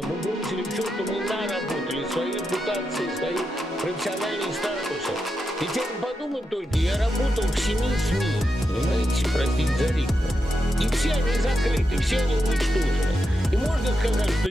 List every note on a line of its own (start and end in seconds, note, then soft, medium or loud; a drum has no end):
0.00 1.04 F#3 medium
0.00 0.32 G#3 medium
0.00 1.68 G#3 medium
0.00 1.05 B3 medium
0.00 1.05 D#4 medium
0.00 1.68 F#4 medium
0.00 0.32 G#4 medium
0.00 1.06 G#4 medium
0.00 0.32 A#4 medium
0.00 0.32 B4 medium
0.00 0.32 F#5 medium
0.00 3.34 A#5 medium
0.00 clap soft
0.00 closed hi-hat medium
0.00 riser medium
0.23 closed hi-hat medium
0.35 0.63 G#3 medium
0.35 0.63 G#4 medium
0.35 0.63 A#4 medium
0.35 0.63 B4 medium
0.35 0.63 F#5 medium
0.44 clap soft
0.44 closed hi-hat medium
0.65 1.05 G#3 medium
0.65 1.05 G#4 medium
0.65 1.05 A#4 medium
0.65 1.05 B4 medium
0.65 1.05 F#5 medium
0.65 closed hi-hat soft
0.71 closed hi-hat medium
0.77 closed hi-hat soft
0.81 closed hi-hat medium
0.86 1.01 B4 medium
0.86 clap soft
0.86 closed hi-hat medium
1.06 1.13 F#3 medium
1.06 1.37 G#3 medium
1.06 1.13 A#3 medium
1.06 1.13 B3 medium
1.06 1.13 D#4 medium
1.06 1.37 G#4 medium
1.06 1.14 G#4 medium
1.06 1.37 A#4 medium
1.06 1.37 B4 medium
1.06 1.37 F#5 loud
1.06 closed hi-hat medium
1.19 1.32 G#4 medium
1.28 clap medium
1.28 closed hi-hat medium
1.39 1.68 G#3 medium
1.39 1.68 G#4 medium
1.39 1.68 A#4 medium
1.39 1.68 B4 medium
1.39 1.47 B4 medium
1.39 1.68 G#5 loud
1.49 1.64 C#5 medium
1.49 closed hi-hat medium
1.68 3.36 D#3 medium
1.68 2.92 F#3 medium
1.68 2.93 B3 medium
1.68 2.00 B3 medium
1.68 3.36 B3 medium
1.68 4.81 C#4 medium
1.68 2.93 C#4 medium
1.68 2.94 D#4 medium
1.68 2.00 F#4 medium
1.68 2.00 A#4 medium
1.68 2.94 A#4 loud
1.68 2.00 C#5 medium
1.68 2.00 D#5 loud
1.68 1.85 D#5 medium
1.68 clap medium
1.68 closed hi-hat medium
1.91 closed hi-hat medium
2.02 2.30 B3 medium
2.02 2.30 F#4 medium
2.02 2.30 A#4 medium
2.02 2.30 C#5 medium
2.02 2.30 D#5 medium
2.12 clap medium
2.12 closed hi-hat medium
2.33 2.72 B3 medium
2.33 2.72 F#4 medium
2.33 2.72 A#4 medium
2.33 2.72 C#5 medium
2.33 2.72 D#5 loud
2.33 closed hi-hat soft
2.39 closed hi-hat medium
2.44 closed hi-hat soft
2.49 closed hi-hat medium
2.54 2.69 F#5 medium
2.54 clap medium
2.54 closed hi-hat medium
2.75 3.05 B3 medium
2.75 3.05 F#4 medium
2.75 3.05 A#4 medium
2.75 3.05 C#5 medium
2.75 3.05 D#5 loud
2.75 closed hi-hat medium
2.95 3.34 F#3 medium
2.95 3.35 B3 medium
2.95 3.35 C#4 medium
2.95 3.36 D#4 medium
2.95 3.36 A#4 medium
2.95 3.05 D#5 medium
2.95 clap medium
2.95 closed hi-hat medium
3.07 3.35 B3 medium
3.07 3.35 F#4 medium
3.07 3.35 A#4 medium
3.07 3.35 C#5 medium
3.07 3.13 C#5 medium
3.07 3.35 F#5 medium
3.17 3.24 C#5 medium
3.17 closed hi-hat medium
3.36 3.68 E3 medium
3.36 4.39 F#3 medium
3.36 6.70 F#3 medium
3.36 4.40 B3 medium
3.36 4.40 C#4 medium
3.36 6.70 E4 medium
3.36 3.68 E4 medium
3.36 4.41 E4 medium
3.36 6.70 G#4 medium
3.36 3.67 G#4 medium
3.36 3.68 C#5 medium
3.36 3.67 F#5 loud
3.36 clap medium
3.36 closed hi-hat medium
3.40 4.41 G#4 medium
3.59 clap medium
3.59 closed hi-hat medium
3.70 3.98 E3 medium
3.70 3.98 E4 medium
3.70 3.98 G#4 medium
3.70 3.98 C#5 medium
3.70 3.98 F#5 medium
3.80 clap medium
3.80 closed hi-hat medium
4.00 4.40 E3 medium
4.00 4.40 E4 medium
4.00 4.40 G#4 medium
4.00 4.40 C#5 medium
4.00 4.40 F#5 loud
4.00 clap medium
4.00 closed hi-hat soft
4.06 closed hi-hat medium
4.12 closed hi-hat soft
4.17 closed hi-hat medium
4.21 4.37 B4 medium
4.21 clap medium
4.21 closed hi-hat medium
4.41 4.72 E3 medium
4.41 4.48 F#3 medium
4.41 4.48 B3 medium
4.41 4.49 C#4 medium
4.41 4.72 E4 medium
4.41 4.49 E4 medium
4.41 4.72 G#4 medium
4.41 4.49 G#4 medium
4.41 4.72 C#5 medium
4.41 4.72 F#5 loud
4.41 clap medium
4.41 closed hi-hat medium
4.54 4.68 G#4 medium
4.64 clap medium
4.64 closed hi-hat medium
4.75 5.03 F#3 medium
4.75 5.03 E4 medium
4.75 5.03 G#4 medium
4.75 5.03 A#4 medium
4.75 4.83 B4 medium
4.75 5.03 G#5 loud
4.84 6.71 A#3 medium
4.84 4.99 C#5 medium
4.84 clap medium
4.84 closed hi-hat medium
5.03 5.88 F#3 medium
5.03 5.35 F#3 medium
5.03 5.89 A#3 medium
5.03 5.89 C#4 medium
5.03 5.35 E4 medium
5.03 5.90 E4 medium
5.03 5.35 G#4 medium
5.03 5.90 G#4 loud
5.03 5.35 A#4 medium
5.03 5.35 F#5 loud
5.03 clap medium
5.03 closed hi-hat medium
5.17 clap medium
5.26 5.36 C#5 loud
5.26 clap loud
5.26 closed hi-hat medium
5.38 5.66 F#3 medium
5.38 5.66 E4 medium
5.38 5.52 G#4 medium
5.38 5.66 G#4 medium
5.38 5.66 A#4 medium
5.38 5.66 F#5 medium
5.38 clap medium
5.47 clap loud
5.47 closed hi-hat medium
5.59 clap medium
5.68 5.89 F#3 medium
5.68 5.89 E4 medium
5.68 5.89 G#4 medium
5.68 5.89 A#4 medium
5.68 5.89 F#5 loud
5.68 clap loud
5.68 closed hi-hat medium
5.74 closed hi-hat medium
5.80 5.89 F#4 medium
5.80 clap medium
5.80 closed hi-hat medium
5.85 closed hi-hat medium
6.31 high tom medium
6.43 high tom medium
6.64 mid tom medium
6.73 7.04 G#1 medium
6.73 7.03 G#3 medium
6.73 7.03 G#4 medium
6.73 7.03 A#4 medium
6.73 7.03 B4 medium
6.73 7.03 F#5 loud
6.73 7.03 F#6 loud
6.73 kick loud
6.73 closed hi-hat medium
6.73 crash loud
6.73 sub drop medium
6.94 kick medium
6.94 closed hi-hat medium
7.06 7.34 G#1 medium
7.06 7.34 G#3 medium
7.06 7.34 G#4 medium
7.06 7.34 A#4 medium
7.06 7.34 B4 medium
7.06 7.34 F#5 medium
7.06 7.34 F#6 medium
7.15 closed hi-hat medium
7.36 7.76 G#1 medium
7.36 7.76 G#3 medium
7.36 7.76 G#4 medium
7.36 7.76 A#4 medium
7.36 7.76 B4 medium
7.36 7.76 F#5 loud
7.36 7.76 F#6 loud
7.36 closed hi-hat medium
7.42 closed hi-hat medium
7.48 closed hi-hat medium
7.53 closed hi-hat medium
7.57 7.72 B4 medium
7.57 snare loud
7.57 closed hi-hat medium
7.78 8.12 G#1 loud
7.78 8.08 G#3 medium
7.78 8.08 G#4 medium
7.78 8.08 A#4 medium
7.78 8.08 B4 medium
7.78 8.08 F#5 medium
7.78 8.08 F#6 loud
7.78 closed hi-hat medium
7.90 8.03 G#4 medium
7.99 closed hi-hat medium
8.11 8.39 G#2 medium
8.11 8.39 G#3 medium
8.11 8.39 G#4 medium
8.11 8.39 A#4 medium
8.11 8.39 B4 medium
8.11 8.18 B4 medium
8.11 8.39 G#5 medium
8.11 8.39 G#6 loud
8.20 8.35 C#5 medium
8.20 closed hi-hat medium
8.41 8.71 B1 loud
8.41 8.71 B3 medium
8.41 8.71 F#4 medium
8.41 8.71 A#4 medium
8.41 8.71 C#5 medium
8.41 8.71 D#5 loud
8.41 8.56 D#5 medium
8.41 8.71 D#6 loud
8.41 kick loud
8.41 closed hi-hat medium
8.62 kick medium
8.62 closed hi-hat medium
8.74 9.02 B1 loud
8.74 9.02 B3 medium
8.74 9.02 F#4 medium
8.74 9.02 A#4 medium
8.74 9.02 C#5 medium
8.74 9.02 D#5 medium
8.74 9.02 D#6 medium
8.83 closed hi-hat medium
9.04 9.44 B1 medium
9.04 9.44 B3 medium
9.04 9.44 F#4 medium
9.04 9.44 A#4 medium
9.04 9.44 C#5 medium
9.04 9.44 D#5 loud
9.04 9.44 D#6 loud
9.04 closed hi-hat soft
9.10 closed hi-hat medium
9.16 closed hi-hat soft
9.20 closed hi-hat medium
9.25 9.40 F#5 loud
9.25 snare loud
9.25 closed hi-hat medium
9.46 9.76 B1 loud
9.46 9.76 B3 medium
9.46 9.76 F#4 medium
9.46 9.76 A#4 medium
9.46 9.76 C#5 medium
9.46 9.76 D#5 loud
9.46 9.76 D#6 loud
9.46 closed hi-hat medium
9.67 9.76 D#5 medium
9.67 closed hi-hat medium
9.79 10.07 B1 medium
9.79 10.07 B3 medium
9.79 10.07 F#4 medium
9.79 10.07 A#4 medium
9.79 9.85 C#5 medium
9.79 10.07 C#5 medium
9.79 10.07 F#5 medium
9.79 10.07 F#6 medium
9.88 9.96 C#5 medium
9.88 kick medium
9.88 closed hi-hat medium
10.09 10.39 E1 loud
10.09 10.39 E3 medium
10.09 10.39 E4 medium
10.09 10.39 G#4 medium
10.09 10.39 C#5 medium
10.09 10.39 F#5 loud
10.09 10.39 F#6 loud
10.09 kick loud
10.09 closed hi-hat medium
10.30 kick medium
10.30 closed hi-hat medium
10.42 10.70 E1 loud
10.42 10.70 E3 medium
10.42 10.70 E4 medium
10.42 10.70 G#4 medium
10.42 10.70 C#5 medium
10.42 10.70 F#5 medium
10.42 10.70 F#6 medium
10.51 closed hi-hat medium
10.72 11.12 E1 medium
10.72 11.12 E3 medium
10.72 11.12 E4 medium
10.72 11.12 G#4 medium
10.72 11.12 C#5 medium
10.72 11.12 F#5 loud
10.72 11.12 F#6 loud
10.72 closed hi-hat soft
10.78 closed hi-hat medium
10.84 closed hi-hat soft
10.88 closed hi-hat medium
10.93 11.08 B4 medium
10.93 snare loud
10.93 closed hi-hat medium
11.14 11.44 E1 loud
11.14 11.44 E3 medium
11.14 11.44 E4 medium
11.14 11.44 G#4 medium
11.14 11.44 C#5 medium
11.14 11.44 F#5 loud
11.14 11.44 F#6 loud
11.14 closed hi-hat medium
11.26 11.39 G#4 loud
11.35 closed hi-hat medium
11.46 11.75 F#1 medium
11.46 11.75 F#3 medium
11.46 11.75 E4 medium
11.46 11.75 G#4 medium
11.46 11.75 A#4 medium
11.46 11.54 B4 medium
11.46 11.75 G#5 loud
11.46 11.75 G#6 loud
11.56 11.71 C#5 medium
11.56 closed hi-hat medium
11.77 12.07 F#1 loud
11.77 12.07 F#3 medium
11.77 12.07 E4 medium
11.77 12.07 G#4 medium
11.77 12.07 A#4 medium
11.77 12.07 F#5 loud
11.77 12.07 F#6 loud
11.77 kick loud
11.77 closed hi-hat medium
11.98 12.07 C#5 medium
11.98 kick medium
11.98 closed hi-hat medium
12.09 12.38 F#1 loud
12.09 12.38 F#3 medium
12.09 12.38 E4 medium
12.09 12.23 G#4 loud
12.09 12.38 G#4 medium
12.09 12.38 A#4 medium
12.09 12.38 F#5 medium
12.09 12.38 F#6 loud
12.19 closed hi-hat medium
12.40 12.80 F#1 medium
12.40 12.79 F#3 medium
12.40 12.80 E4 medium
12.40 12.80 G#4 medium
12.40 12.80 A#4 medium
12.40 12.80 F#5 medium
12.40 12.79 F#6 loud
12.40 closed hi-hat soft
12.46 closed hi-hat medium
12.51 13.10 F#4 medium
12.51 closed hi-hat soft
12.56 closed hi-hat medium
12.61 snare loud
12.61 closed hi-hat medium
12.82 13.12 F#1 loud
12.82 13.12 F#3 medium
12.82 13.12 E4 medium
12.82 13.12 G#4 medium
12.82 13.12 A#4 medium
12.82 13.12 F#5 loud
12.82 13.12 F#6 loud
12.82 closed hi-hat medium
13.03 closed hi-hat medium
13.14 13.46 F#2 medium
13.14 13.42 F#3 medium
13.14 13.42 E4 medium
13.14 13.42 G#4 medium
13.14 13.42 A#4 medium
13.14 13.42 G#5 loud
13.14 13.42 G#6 loud
13.24 kick medium
13.24 closed hi-hat medium
13.45 13.75 G#1 loud
13.45 13.75 G#3 medium
13.45 13.75 G#4 medium
13.45 13.74 A#4 medium
13.45 13.75 B4 medium
13.45 13.75 F#5 loud
13.45 13.75 F#6 loud
13.45 kick loud
13.45 closed hi-hat medium
13.66 kick medium
13.66 closed hi-hat medium
13.77 14.06 G#1 loud
13.77 14.05 G#3 medium
13.77 14.05 G#4 medium
13.77 14.05 A#4 medium
13.77 14.05 B4 medium
13.77 14.05 F#5 medium
13.77 14.05 F#6 medium
13.87 closed hi-hat medium
14.07 14.46 G#1 medium
14.07 14.46 G#3 medium
14.07 14.46 G#4 medium
14.07 14.46 A#4 medium
14.07 14.46 B4 medium
14.07 14.46 F#5 loud
14.07 14.46 F#6 loud
14.07 closed hi-hat soft
14.13 closed hi-hat medium
14.19 closed hi-hat soft
14.24 closed hi-hat medium
14.29 14.44 B4 medium
14.29 snare loud
14.29 closed hi-hat medium